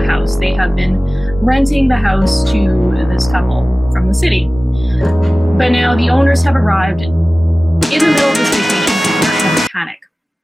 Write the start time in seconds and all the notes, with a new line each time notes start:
Already playing: F#1 G#3 A#3 C#4 E4
2.22 B1 F#3 A#3 C#4
2.27 D#4
5.01 E2 F#3 G#3 B3
5.06 D#4
7.81 E3 G#3 B3 D#4, snare, closed hi-hat, ride, riser
8.00 G#4, closed hi-hat, ride
8.06 E3 G#3 B3
8.12 D#4
8.18 snare, closed hi-hat, ride
8.35 A#4, closed hi-hat, ride
8.44 snare
8.52 B4, snare, closed hi-hat, ride
8.61 snare
8.69 snare, closed hi-hat, ride
8.87 C#5, snare, closed hi-hat, ride
9.03 E3 G#3 B3 D#4, snare, closed hi-hat, ride
9.21 E3 G#3 B3 D#4 B4, snare, closed hi-hat, ride
9.31 snare
9.40 closed hi-hat, ride
9.46 E3 G#3 B3
9.51 D#4
9.57 snare, closed hi-hat, open hi-hat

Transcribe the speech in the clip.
house. They have been renting the house to this couple from the city. But now the owners have arrived in the middle of this vacation and they're in a panic.